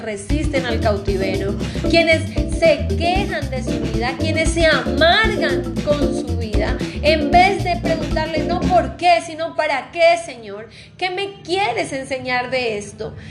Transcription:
0.29 C2 E4, kick, closed hi-hat, shekere
0.44 D4, kick, closed hi-hat, shekere
0.55 E4, muted fingered electric bass stroke, snare, closed hi-hat, shekere
0.68 E2 G3 A#3 D4 E4, closed hi-hat, high conga, shekere
0.82 closed hi-hat, high conga, shekere
0.96 closed hi-hat, shekere
1.07 C2 G4, kick, open hi-hat, high conga, low conga, shekere
1.20 G3 A#3 D4 E4, closed hi-hat, shekere
1.33 C2 G4, closed hi-hat, shekere
1.48 E4, closed hi-hat, high conga, low conga, shekere
1.60 snare, closed hi-hat, high conga, shekere
1.74 C2, snare, closed hi-hat, shekere
1.84 G3 A#3 D4 E4, kick, closed hi-hat, high conga, shekere
1.99 D4, closed hi-hat, shekere
2.11 G2 E4, snare, closed hi-hat, low conga, shekere
2.27 closed hi-hat, high conga, shekere
2.36 C2 G3 A#3 D4 E4, kick, closed hi-hat, shekere
2.52 kick, closed hi-hat, shekere
2.63 E4, muted fingered electric bass stroke, snare, closed hi-hat, shekere
2.79 E2, high conga, shekere
2.90 G4, closed hi-hat, high conga, shekere
3.03 G3 A#3 D4 E4, closed hi-hat, shekere
3.15 C2, kick, snare, open hi-hat, high conga, low conga, shekere
3.29 E4, closed hi-hat, shekere
3.42 C2, closed hi-hat, shekere
3.56 closed hi-hat, high conga, shekere
3.67 G3 A#3 D4 E4, snare, closed hi-hat, high conga, shekere
3.82 C2 E4, snare, shekere
3.94 E4, kick, snare, closed hi-hat, high conga, shekere
4.08 E4, snare, closed hi-hat, shekere
4.19 G2 G3 A#3 D4 E4, closed hi-hat, low conga, shekere
4.34 E4, closed hi-hat, high conga, shekere
4.45 A#1 E4, kick, closed hi-hat, shekere
4.60 D4, kick, closed hi-hat, shekere
4.72 E4, muted fingered electric bass stroke, snare, closed hi-hat, shekere
4.86 D2 A3 C4 D4 F4, snare, closed hi-hat, high conga, shekere
4.98 closed hi-hat, high conga, shekere
5.12 closed hi-hat, shekere
5.24 A#1 F4, kick, open hi-hat, high conga, low conga, shekere
5.37 A3 C4 D4 F4, closed hi-hat, shekere
5.49 A#1 F4, closed hi-hat, shekere
5.64 E4, closed hi-hat, high conga, shekere
5.76 snare, closed hi-hat, high conga, shekere
5.90 A#1, snare, closed hi-hat, shekere
6.01 A3 C4 D4 E4 F4, kick, closed hi-hat, high conga, shekere
6.16 D4, closed hi-hat, shekere
6.28 F2 E4, closed hi-hat, low conga, shekere
6.41 closed hi-hat, high conga, shekere
6.53 A#1 A3 C4 D4 F4, kick, closed hi-hat, shekere
6.68 kick, closed hi-hat, shekere
6.80 E4, muted fingered electric bass stroke, snare, closed hi-hat, shekere
6.95 D2, high conga, shekere
7.06 F4, closed hi-hat, high conga, shekere
7.20 A3 C4 D4 F4, closed hi-hat, high conga, shekere
7.33 A#1, kick, open hi-hat, high conga, low conga, shekere
7.47 E4, snare, closed hi-hat, shekere
7.59 A#1, closed hi-hat, shekere
7.74 closed hi-hat, high conga, low conga, shekere
7.83 A3 C4 D4 G4, snare, closed hi-hat, high conga, shekere
8.00 A#1 E4, snare, shekere
8.10 E4, kick, closed hi-hat, high conga, shekere
8.25 E4, snare, closed hi-hat, shekere
8.35 A#1 A3 C4 D4 F4, snare, shekere
8.50 E4, floor tom, low conga, shekere
8.61 C2 G3 A#3 C4 D4 E4, floor tom, china, low conga, shekere
8.65 snare

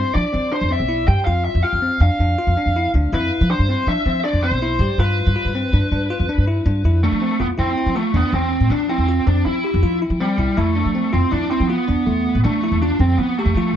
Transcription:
Already playing: C4 C5
0.14 F3 D4 D5
0.33 F3 C4
0.52 D4 C5
0.61 F2
0.71 C4 E5
0.80 B1
0.89 E4
1.08 G2 G4 G5
1.25 F2 F4 F5
1.44 E5
1.55 F2
1.62 F4 F5
1.73 F2
1.82 C4
2.00 F2 D4 F5
2.19 F2 D4
2.38 F4
2.47 F2
2.57 D4
2.66 F2
2.76 E4
2.94 D2 D4
3.12 F2 E4 B4
3.41 F3
3.50 D4 C5
3.59 G2
3.69 C4
3.87 F3 D4 E5
4.06 F3 C4
4.24 D4 D5
4.33 F2
4.43 C4 C5
4.51 B1
4.62 E4
4.79 G2 G4
4.98 G2 F4 B4
5.27 G2
5.36 F4
5.45 G2
5.55 C4
5.73 G2 D4
5.91 G2 D4
6.10 F4
6.20 F2
6.29 D4
6.38 G2
6.47 E4
6.66 G2 D4
6.84 F2 E4
7.03 A3 D4
7.12 F3
7.22 C4
7.40 F2 B3 F4
7.58 F2 C4 E4
7.77 E4
7.86 F3
7.96 A3 F4
8.14 E2 B3 D4
8.33 E2 C4
8.60 A2
8.70 F3 D4
8.89 C4 E4
8.98 E2
9.09 F4
9.27 F2 C4 D4
9.45 F3 E4
9.64 G4
9.74 F2
9.83 F3 F4
10.02 E4
10.10 F3
10.20 G3 C4
10.38 C2 E4
10.57 F2 A3 E4
10.76 D4
10.86 F3
10.95 C4
11.13 F2 C4 F4
11.31 F2 D4 E4
11.50 C4 E4
11.60 F3
11.68 B3 F4
11.88 E2 D4
12.06 E2 A3
12.35 A2
12.44 F3 A3 D4
12.63 E4
12.72 E2
12.82 D4 F4
12.99 F2 C4
13.18 F3 B3
13.38 A3 G4
13.45 F2
13.55 F3 F4

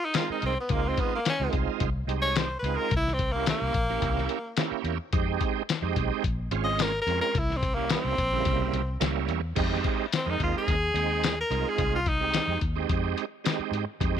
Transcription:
0.05 D#4
0.14 G#3 C4 D#4 F4 A#4, snare, closed hi-hat, tambourine
0.30 D#4, muted fingered electric bass stroke
0.42 C2 C4, closed hi-hat
0.60 B3
0.69 C#2 G#3 A#3 C4 D#4 F4, kick, closed hi-hat
0.88 C4
0.97 B3, kick, closed hi-hat
1.16 A#3
1.25 snare, closed hi-hat, tambourine
1.29 C#4
1.40 C#2 G#3 C4 D#4 F4
1.53 C2, kick, closed hi-hat
1.80 C2, kick, closed hi-hat
2.07 C2 G#3 C4 D#4 G4, closed hi-hat
2.22 C#5
2.36 C5, snare, closed hi-hat, tambourine
2.59 C#2 B4
2.64 G#3 C4 D#4 F4, closed hi-hat
2.76 A#4
2.91 C2, kick, closed hi-hat
2.97 E4
3.07 snare
3.14 C4
3.19 kick, closed hi-hat
3.32 A#3 C#4 E4 G4
3.46 A#3, snare, closed hi-hat, tambourine
3.62 C2
3.74 A#1, kick, closed hi-hat
3.89 A#3 C#4 E4 G4
4.02 C2, kick, closed hi-hat
4.18 snare
4.29 closed hi-hat
4.57 A#3 C#4 E4 G4, snare, closed hi-hat, tambourine
4.71 muted fingered electric bass stroke
4.84 E2, closed hi-hat
5.13 F2 G#3 C4 D#4 G4, kick, closed hi-hat
5.41 kick, closed hi-hat
5.69 snare, closed hi-hat, tambourine
5.82 F2 G#3 C4 D#4 G4
5.96 B1, kick, closed hi-hat
6.24 A#1, kick, closed hi-hat
6.51 G#1 G#3 C4 C#4 F4, closed hi-hat
6.64 D#5
6.79 A#4, snare, closed hi-hat, tambourine
7.02 A#4
7.07 F2 G#3 C4 C#4 F4, closed hi-hat
7.21 A#4
7.35 C2 E4, kick, closed hi-hat
7.50 snare
7.57 C4
7.63 kick, closed hi-hat
7.75 G3 A#3 C#4 E4
7.89 C4, snare, closed hi-hat, tambourine
8.05 C2
8.18 A#1, kick, closed hi-hat
8.33 C#3 G3 A#3 E4
8.45 C2, kick, closed hi-hat
8.73 C2, closed hi-hat
9.00 C#2 G3 A#3 C#4 E4, snare, closed hi-hat, tambourine
9.28 E2, closed hi-hat
9.55 F2 G#3 C4 D#4 G4, kick, closed hi-hat, crash
9.73 snare
9.84 kick, closed hi-hat
10.12 C4, snare, closed hi-hat, tambourine
10.26 F2 G#3 C4 D#4 A#4
10.30 D#4
10.40 D#2 F4, kick, closed hi-hat
10.58 G#4
10.68 D#2, kick, closed hi-hat
10.94 D#2 G#3 C4 D#4 G5, closed hi-hat
11.23 snare, closed hi-hat, tambourine
11.41 A#4
11.50 C2 G#3 C4 D#4 F4, closed hi-hat
11.69 G#4
11.78 C2, kick, closed hi-hat
11.95 F4
12.06 D#4, kick, closed hi-hat
12.21 G#3 C4 D#4 G4
12.34 snare, closed hi-hat, tambourine
12.48 F2
12.61 D#2, kick, closed hi-hat
12.76 G#3 C4 D#4 G4
12.89 F2, kick, closed hi-hat
13.18 closed hi-hat
13.44 G#3 C4 D#4 G4, snare, closed hi-hat, tambourine
13.59 muted fingered electric bass stroke
13.71 G#2, closed hi-hat
14.00 F2 G#3 C4 D#4 G4, kick, closed hi-hat

